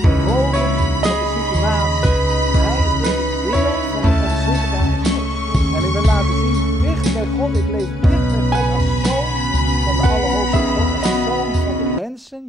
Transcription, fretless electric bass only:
\new Staff \with { instrumentName = "Fretless electric bass" } { \clef bass \time 4/4 \key cis \minor \tempo 4 = 60 cis,4. dis,8 cis,2 | cis,4. dis,8 cis,2 | b,,4. cis,8 b,,2 | }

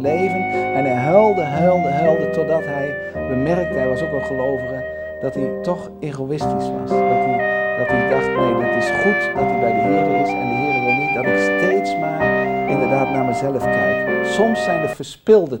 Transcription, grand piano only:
\new Staff \with { instrumentName = "Grand piano" } { \time 6/8 \key c \minor \tempo 4. = 41 aes,,8 <aes ges' c''>4 f,8 <g g' b'>4 | ees,8 <g g' c''>4. <g g' c''>4 | c,8 <g g' c''>4 c,8 <aes f' d''>4 | c,8 <g d' b'>4. <g d' b'>4 |
c,8 <g ees' c''>4 c,8 <a ges' c''>4 | }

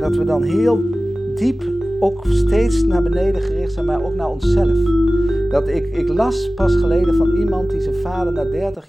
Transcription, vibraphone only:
\new Staff \with { instrumentName = "Vibraphone" } { \time 5/4 \key f \lydian \tempo 4 = 137 f'8 f'8 e'8 f'8 g'8 g'4 f'8 g'4 | f'8 f'8 e'8 f'8 g'8 g'4 f'8 g'4 | f'8 f'8 e'8 f'8 g'8 g'4 f'8 g'4 | f'8 f'8 e'8 f'8 g'8 g'4 f'8 g'4 | }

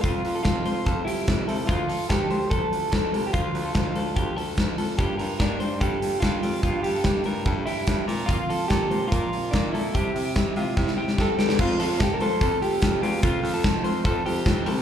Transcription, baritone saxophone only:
\new Staff \with { instrumentName = "Baritone saxophone" } { \clef bass \time 4/4 \key f \major \tempo 4 = 146 f,8 f,8 f,8 f,8 f,8 f,8 f,8 c,8 | d,8 r8 d,8 d,8 d,8 d,8 d,8 c,8 | d,8 d,8 d,8 d,8 d,8 d,8 d,8 f,8 | g,8 g,8 g,8 g,8 g,8 g,8 g,8 f,8 |
g,8 g,8 g,8 g,8 g,8 g,8 g,8 bes,8~ | bes,8 r8 bes,8 bes,8 bes,8 bes,8 bes,8 bes,8 | c8 c8 c8 c8 c8 c8 c8 e,8 | f,8 f,8. r16 f,8 f,8 f,8 f,8 e,8 |
f,8 f,8. r16 f,8 f,8 f,8 f,8 c,8 | }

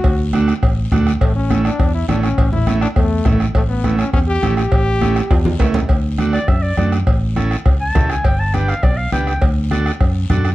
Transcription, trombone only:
\new Staff \with { instrumentName = "Trombone" } { \time 4/4 \key d \major \tempo 4 = 204 fis'4 r2. | a8 cis'4 d'4 e'8 d'8 cis'8~ | cis'8 e'4 d'8 a4. r8 | a8 b4 cis'8 cis'8 g'4 g'8~ |
g'2. r4 | r1 | r1 | r1 |
r1 | }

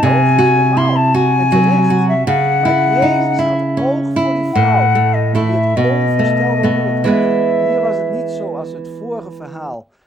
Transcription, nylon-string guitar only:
\new Staff \with { instrumentName = "Nylon-string guitar" } { \time 6/8 \key e \major \tempo 4. = 51 bis,8 fis'8 e'8 fis'8 fis8 fis'8 | cis8 e'8 dis'8 e'8 cis'8 e'8 | a,8 a8 <a e'>8 b,8 a8 <a b>8 | <e gis b>2. | }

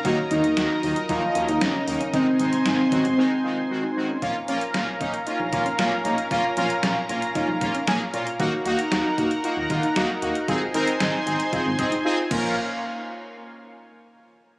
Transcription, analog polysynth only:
\new Staff \with { instrumentName = "Analog polysynth" } { \time 4/4 \key bes \minor \tempo 4 = 115 <ees ges bes ees'>16 r16 <ees ges bes ees'>16 r16 <ees ges bes ges'>16 r16 <ees ges bes ees'>16 r16 <ees ges bes ees'>16 r16 <ees ges bes des'>16 r16 <ees ges bes ees'>16 r16 <ees ges bes ees'>16 r16 | <ees aes c' ees'>16 r16 <ees aes c' ees'>16 r16 <ees aes c' f'>16 r16 <ees aes c' ges'>16 r16 <ees aes c' ees'>16 r16 <ees aes c' ees'>16 r16 <ees aes c' ges'>16 r16 <ees aes c' ges'>16 r16 | <bes des' f'>16 r16 <bes des' f'>16 r16 <bes des' f'>16 r16 <bes des' ees'>16 r16 <bes des' f'>16 r16 <bes des' f'>16 r16 <bes des' f'>16 r16 <bes des' ees'>16 r16 | <bes des' f'>16 r16 <bes des' f'>16 r16 <bes des' f'>16 r16 <bes des' f'>16 r16 <bes des' f'>16 r16 <bes des' f'>16 r16 <bes des' aes'>16 r16 <bes des' f'>16 r16 |
<bes ees' ges'>16 r16 <bes ees' ges'>16 r16 <bes ees' ges'>16 r16 <bes ees' ges'>16 r16 <bes ees' ges'>16 r16 <bes ees' f'>16 r16 <bes ees' ges'>16 r16 <bes ees' ges'>16 r16 | <c' ees' aes'>16 r16 <c' ees' bes'>16 r16 <c' ees' aes'>16 r16 <c' ees' aes'>16 r16 <c' ees' aes'>16 r16 <c' ees' aes'>16 r16 <c' ees' aes'>16 r16 <des' f' bes'>8 | r1 | }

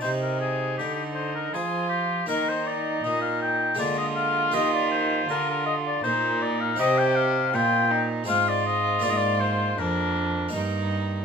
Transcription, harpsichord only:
<<
  \new Staff \with { instrumentName = "Harpsichord" } { \time 3/4 \key ees \major \tempo 4 = 80 ees'2. | <bes ees'>2 <aes bes f'>4 | <bes g'>2. | \key c \minor <c' ees'>2 <aes c' f'>4 |
<bes d' f'>2 <bes ees'>4 | }
  \new Staff \with { instrumentName = "Harpsichord" } { \clef bass \time 3/4 \key ees \major c4 d4 f4 | ees4 bes,4 d4 | ees4 d4 bes,4 | \key c \minor c4 bes,4 aes,4 |
aes,4 f,4 g,4 | }
>>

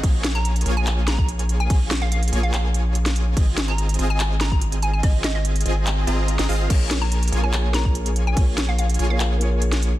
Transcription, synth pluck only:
\new Staff \with { instrumentName = "Synth pluck" } { \time 4/4 \key bes \minor \tempo 4 = 144 r8. bes''16 r8. aes''8. bes''16 bes''16 r8. aes''16 | r8. f''16 f''16 r8 f''16 f''16 r4. r16 | r8. bes''16 r8. aes''8. bes''16 bes''16 r8 aes''16 aes''16 | ees''16 r16 ees''16 ees''16 r2. |
r8. bes''16 r8. aes''8. bes''16 bes''16 r8. aes''16 | r8. f''16 f''16 r8 f''16 f''16 r4. r16 | }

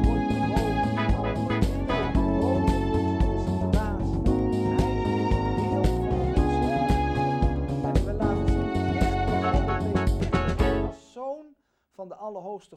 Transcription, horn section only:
\new Staff \with { instrumentName = "Horn section" } { \time 4/4 \key fis \minor \tempo 4 = 114 r4. r16 <b e' gis' b'>16 r16 <b e' gis' b'>16 r16 <b e' gis' b'>16 r8 <b e' gis' b'>8 | r1 | r1 | r1 |
r4. r16 <cis' fis' a' cis''>16 r16 <cis' fis' a' cis''>16 r16 <cis' fis' a' cis''>16 r8 <cis' fis' a' cis''>8 | <a cis' fis' cis''>8 r2. r8 | }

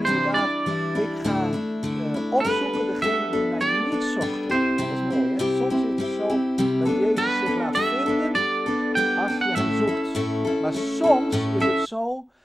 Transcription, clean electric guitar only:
\new Staff \with { instrumentName = "Clean electric guitar" } { \time 4/4 \key a \major \tempo 4 = 101 c''8 d''4. r2 | \key g \lydian b'4 e''4 d''4. c''8~ | c''4 r2. | b'4 e''4 d''4 g''8. fis''16 |
e''2.~ e''8 e''8 | }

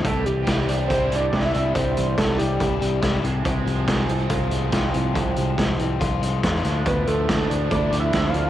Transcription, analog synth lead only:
\new Staff \with { instrumentName = "Analog synth lead" } { \time 4/4 \key c \major \tempo 4 = 141 a'8 g'4 r8 \tuplet 3/2 { c''4 d''8~ d''8 e''4 } | c''4 a'8 g'2 r8 | r1 | r1 |
b'8 a'4 r8 \tuplet 3/2 { d''4 e''8~ e''8 f''8. r16 } | }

